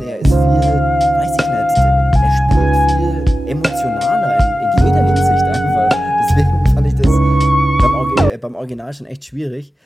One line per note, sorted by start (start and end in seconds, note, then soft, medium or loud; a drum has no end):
0.00 0.21 G#1 loud
0.00 0.19 G#3 medium
0.00 0.20 D#4 soft
0.00 0.21 F#4 medium
0.00 0.22 A4 soft
0.00 0.27 C5 medium
0.22 2.45 D#3 medium
0.22 2.47 C#4 medium
0.22 kick loud
0.22 closed hi-hat medium
0.26 1.72 C#2 medium
0.26 2.48 D#4 medium
0.26 2.49 F4 medium
0.26 1.35 F5 medium
0.32 2.51 C5 medium
0.62 closed hi-hat soft
1.01 closed hi-hat soft
1.39 2.17 F5 medium
1.39 cross-stick medium
1.39 closed hi-hat medium
1.75 2.10 C2 medium
1.75 closed hi-hat soft
2.13 2.47 C2 medium
2.13 2.52 G#5 loud
2.13 kick medium
2.13 closed hi-hat soft
2.47 4.71 C#3 medium
2.47 4.72 C#4 medium
2.51 4.80 C#2 medium
2.51 4.74 D#4 medium
2.51 4.75 F4 medium
2.51 3.23 G#5 medium
2.51 kick loud
2.51 closed hi-hat soft
2.57 4.76 B4 medium
2.88 closed hi-hat soft
3.27 kick medium
3.27 closed hi-hat soft
3.64 4.83 F5 loud
3.64 cross-stick loud
3.64 closed hi-hat medium
4.01 closed hi-hat soft
4.39 kick medium
4.39 closed hi-hat soft
4.74 6.98 F#3 medium
4.74 6.99 C#4 soft
4.74 kick loud
4.78 6.25 F#1 medium
4.78 7.00 F3 medium
4.78 7.02 G#4 soft
4.78 5.95 F#5 loud
4.78 closed hi-hat medium
4.84 7.03 A#4 medium
5.16 closed hi-hat soft
5.54 closed hi-hat soft
5.91 6.67 G#5 loud
5.91 cross-stick loud
5.91 closed hi-hat medium
6.28 6.63 F1 medium
6.28 closed hi-hat soft
6.66 7.00 C2 medium
6.66 kick medium
6.66 closed hi-hat soft
7.03 8.13 C#2 medium
7.03 8.16 C#3 medium
7.03 8.15 C#4 medium
7.03 8.16 D#4 medium
7.03 8.17 E4 medium
7.03 8.19 C#6 loud
7.03 kick loud
7.03 closed hi-hat soft
7.07 7.12 A#4 medium
7.14 8.22 B4 medium
7.40 closed hi-hat soft
7.80 kick medium
7.80 closed hi-hat soft
8.16 8.30 F#1 medium
8.16 8.30 F#3 medium
8.16 8.30 C#4 medium
8.16 8.30 D#4 medium
8.16 8.30 E4 medium
8.16 8.30 C#5 medium
8.16 cross-stick loud
8.16 closed hi-hat medium
8.20 8.30 G#4 medium
8.20 8.30 A#4 medium